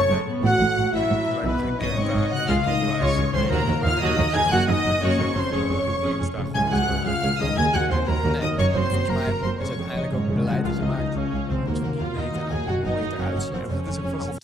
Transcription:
Already playing: F#2 G#3 C#4 F#4 C#6
0.09 F#1 F#2 G#3
0.26 A2 B3
0.30 A3
0.35 C#4
0.39 A1 A2 E4 F#5
0.44 A3 F#4 F#5
0.59 A1 A2
0.77 A1 A2
0.93 A1 A2 F#3 E4 E5
1.11 A1 A2
1.27 B2
1.31 F#3
1.36 B3
1.41 B1 B2 E3 B3 E4 B4
1.46 B4
1.62 B1 B2
1.77 B1 G#2 B2 C#4 D#4 C#5 D#5 D#6
1.84 F#3
1.88 C3
1.93 G#2 C4 D#4 C#5 D#5 C#6
1.97 G#1 C#4 C#5 D#5
2.14 G#1 G#2
2.30 C#3 F#4 F#5 F#6
2.35 G#3
2.40 C#4
2.45 F4 F5 F6
2.49 C#2 G#3 F4 F5
2.65 C#2 G#3 D#4 F4 D#5 D#6
2.82 C#2 F3 C#4
2.99 C#2 G#3 C#4 F4 C#5 C#6
3.17 C#2 G#3 F4
3.33 C#2 D#3 F3 C4 C#4 C5 C6
3.37 F#3
3.42 F#4
3.46 A#3 A#4
3.50 D#2 F#3 F#4 A#4 A#5
3.67 D#2 F#3 F#4
3.83 D#2 D#3 D#4 F4 F5 F6
4.00 D#2 F#3 D#4 F#4 D#5 D#6
4.17 D#2 F#3 F#4
4.33 D#2 F#2 D#3 D#4 G#4 G#5 G#6
4.38 F#3
4.43 C#4
4.47 F#2 A#4 F#5 F#6
4.51 F#1 A#3 F#4 F#5
4.67 F#1 F#2 A#3 D#4 F#4 D#5 D#6
4.85 F#1 F#2 F#3 C#4
5.01 F#1 F#2 A#3 C#4 F#4 C#5 C#6
5.18 F#1 F#2 A#3 F#4
5.34 F#1 F2 F#2 F#3 C4 C#4 C5 C6
5.39 G#3
5.43 C#4
5.51 F1 F2 C#4 G#4 C#5 C#6
5.69 F1 F2 C#4 G#4
5.86 F1 F2 G#3 F4
6.02 F1 F2 C#4 G#4
6.19 F1 F2 C#4 G#4
6.37 F1 F2 C#3 G#3 F4
6.41 G#3
6.46 C#4
6.51 C#4 G#4 C#5 G#5
6.55 C#2 C#3 G#5 G#6
6.71 C#2 C#4 F#4 G#4 F#5 F#6
6.88 C#2 C#4 G#4
7.05 C#2 C#4 F4 G#4 F5 F6
7.22 C#2 C#4 G#4
7.39 C#2 D#3 C#4 D#4 G#4 D#5 D#6
7.44 F#3
7.48 F#4
7.53 F#4 A#4
7.57 D#2 A#3 G#4 G#5 G#6
7.74 D#2 A#3 F#4 F#5 F#6
7.89 D#2 A#3 C4 F#4 C5 C6
8.07 D#2 A#3 F#4 A#4 A#5
8.24 D#2 A#3 F#4
8.40 D#2 F#2 A#3 D#4 F#4 D#5 D#6
8.45 F#3
8.50 F#4
8.54 A#4 C#5
8.58 F#1 F#2 A#3 C#4 F#4 C#5 C#6
8.74 F#1 F#2 A#3 C4 F#4 C5 C6
8.91 F#1 F#2 A#3 F#4
9.08 F#1 F#2 A#3 F#4 A#4 A#5
9.25 F#1 F#2 A#3 F#4
9.41 F#1 F2 F#2 A#3 C4 F#4 C5 C6
9.47 G#3
9.52 C#4
9.56 C#4 G#4 C#5
9.60 F1 F2 C#3 G#3 G#4 C#5 C#6
9.68 C#3
9.76 F1 F2 C#3 G#3 G#4
9.83 C#3
9.90 F1 C#3
9.94 F2 C#3 G#3 D#4 G#4 D#5
10.05 C#3
10.11 F1 G#2 C#3 G#3 C#4 G#4 C#5
10.20 C#3
10.28 F1 F#2 C#3 G#3 G#4
10.36 C#3
10.44 F2 C#3 G#3 F#4 G#4 F#5
10.48 F1 C#3 F3
10.56 F4
10.60 C#2 C#3 G#3 F4 G#4 F5
10.64 C#2 F4 G#4 F5
10.81 C#2 D#4 G#4 D#5 F5
10.98 C#2 G#4 F5
11.15 C#2 C#4 G#4 C#5 F5
11.32 C#2 G#4 F5
11.48 C#2 D#3 C4 G#4 C5 F5
11.53 F#3
11.57 D#4
11.62 D#2 A#3 F#4 A#4
11.66 D#2 A#3 A#4 F#5
11.83 D#2 A#4 F#5
11.99 D#2 F4 A#4 F5 F#5
12.16 D#2 D#4 A#4 D#5 F#5
12.33 D#2 A#4 F#5
12.50 D#2 F#2 G#4 A#4 F#5 G#5
12.55 F#3
12.59 C#4
12.64 F#2 A#4 F#5
12.68 F#1 F#4 A#4 F#5
12.84 F#1 F#2 D#4 A#4 D#5 F#5
13.01 F#1 F#2 A#4 F#5
13.17 F#1 F#2 C#4 A#4 C#5 F#5
13.35 F#1 F#2 A#4 F#5
13.52 F#1 F2 F#2 C4 A#4 C5 F#5
13.56 G#3
13.61 C#4
13.65 F2 C#4 C#5
13.69 F1 G#3 G#4 C#5 G#5
13.86 F1 F2 C#5 G#5
14.03 F1 F2 C#5 G#5
14.20 F1 F2 A#3 C#5 G#5

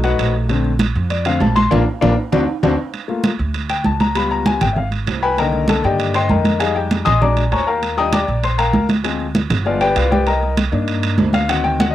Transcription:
Already playing: B1 F#3 A3 D#4
0.03 F#4 B4 D#5 F#5, high conga, high timbale
0.18 A#1, high conga, high timbale, low timbale
0.49 D3 A3 C4, high conga, high timbale
0.64 high conga
0.79 high conga, high timbale
0.95 F2, high conga
1.10 D5, high conga, high timbale
1.25 D3 A3 C4 F5, high conga, high timbale
1.40 A#1 A5, high conga, low timbale
1.56 C6, high conga, high timbale
1.71 A#1 A#3 D4 F4, low conga, high timbale
2.01 A#1 A#3 D4 F4, low conga, high timbale
2.32 D2 C4 D4 F#4, low conga, high timbale
2.63 D2 C4 D4 F#4, low conga, high timbale
2.94 high conga, high timbale
3.08 A3 A#3 F4, high conga
3.24 high conga, high timbale
3.39 D2, high conga
3.55 high conga, high timbale
3.70 G5, high conga, high timbale
3.85 C#2 A5, high conga
4.00 A#5, high conga, high timbale
4.15 G3 B3 F4 B5, high conga, high timbale
4.31 A#5, high conga
4.46 G#5, high conga, high timbale
4.61 G#1 G5, high conga, low conga, high timbale
4.73 E5, high conga, low conga
4.78 F5
4.91 high conga, high timbale
5.07 C2, high conga, high timbale, low timbale
5.23 B4 G5 G#5 B5
5.37 D3 D#3 A#3 A#4 D#5 G5 A#5, high conga, high timbale
5.52 high conga
5.68 A4 A5, high conga, high timbale
5.83 G2 G4 D5 D#5 G5, high conga
5.99 high conga, high timbale
6.14 C5 D#5 G5 C6, high conga, high timbale
6.29 F2 A#4 D#5 G5 A#5, high conga
6.45 high conga, high timbale
6.59 G3 G#3 D#4 G#4 D#5 F5 G#5, high conga, high timbale
6.76 G4 G5, high conga
6.91 high conga, high timbale
7.05 A#1 D#5 G#5 C6 D#6, high conga, low conga, high timbale
7.21 F#3 G#3 D4 D5 G#5 A#5 D6, high conga, low conga
7.37 high conga, high timbale
7.52 D#2 C#5 G#5 A#5 C#6, high conga, high timbale, low timbale
7.67 A#4 F5 G5 A#5
7.82 high conga, high timbale
7.97 F3 G3 D4 D#5 G5 A#5 D#6, high conga
8.13 D5 G5 A#5 D6, high conga, high timbale
8.28 A#1, high conga
8.43 C5 C6, high conga, high timbale
8.58 A#4 F5 G5 A#5, high conga, high timbale
8.74 D2, high conga
8.89 high conga, high timbale
9.04 F3 G#3 C4, high conga, high timbale
9.20 high conga
9.35 high conga, high timbale
9.50 G1, high conga, low conga, high timbale
9.65 F3 G#3 B3 F4 B4 D5 F5, high conga
9.81 G4 B4 D5 G5, high conga, high timbale
9.96 C2 F4 B4 D5 F5, high conga, high timbale
10.12 G4 B4 D5 G5, high conga
10.27 A#4 D#5 G5 A#5, high conga, high timbale
10.43 high conga
10.57 high conga, high timbale
10.72 G2 A#3 D4 D#4, high conga
10.88 high conga, high timbale
11.03 high conga, high timbale
11.18 D2, high conga, low timbale
11.33 F5, high conga, high timbale
11.48 D#3 F#3 C4 F#5, high conga, high timbale
11.64 G5, high conga
11.80 F#5, high conga, high timbale
11.91 D#5

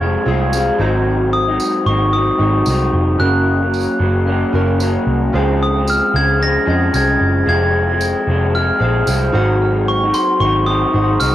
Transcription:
Already playing: F1 C4 F4 G#4 G#6
0.00 F3 G#3 C4 F4
0.25 C2 F3 G#3 C4 F4 G#4
0.30 F4
0.52 F3 G#3 C4, tambourine
0.56 F4
0.78 G#1 G#2 D#3 F#3 G#3 C4 D#4 F#4 C5
1.33 D#6
1.48 C4 D#4
1.52 F#3
1.60 tambourine
1.86 G#1 D#3 F#3 C4 D#4 C#6
2.13 D#3 F#3 C4 D#6
2.17 D#4
2.38 G#1 D#3 F#3 G#3 C4 D#4 F#4 G#4
2.43 D#4
2.66 C2 D#3 F#3 C4, tambourine
2.70 D#4
2.93 F1
3.18 F#1 F#2 C#3 F#3 A#3 C#4 F#4 A#4 F#6
3.22 C#4
3.62 A#3 C#4
3.66 F#3
3.74 tambourine
3.99 F#1 C#3 F#3 A#3
4.04 C#4
4.26 C#3 F#3 A#3 C#4
4.53 F#1 C#3 F#3 A#3 C#4 F#4 A#4
4.57 C#4
4.80 C#3 F#3 A#3 C#4, tambourine
5.07 C2
5.33 C#2 C#3 F3 G#3 C#4 F4 G#4 C5 F5
5.37 C4
5.63 D#6
5.76 G#3 C4
5.80 F3
5.87 F6, tambourine
6.14 C#2 C#3 F3 G#3 C4 G#6
6.39 C#3 F3 G#3 C4 A#6
6.65 F2 C#3 F3 C#4 F4 G#4 C5 D#5
6.69 G#3 C4
6.93 C2 C#3 F3 G#3 C4 G#6, tambourine
7.21 F#1
7.46 F1 F2 C3 F3 G#3 G#4 C5 F5 G#6
7.50 C4
7.89 G#3 C4
7.93 F3
8.01 tambourine
8.27 F1 C3 F3 G#3 C4
8.54 C3 F3 G#3 F6
8.58 C4
8.80 A#1 C3 F3 G#3 G#4 C5 F5
8.84 C4
9.07 C2 C3 F3 G#3 C4, tambourine
9.32 G#1 G#2 D#3 F#3 C4 D#4 F#4 G#4 C5 F#5
9.36 D#4
9.88 C#6
10.03 F#3 C4 D#4
10.14 C6, tambourine
10.40 G#1 D#3 F#3 C4 C#6
10.44 D#4
10.66 D#3 F#3 C4 D#4 D#6
10.93 G#1 D#3 F#3 C4 D#4 F#4 G#4 C5 F#5
11.19 C2 D#3 F#3 C4 D#4 F6, tambourine

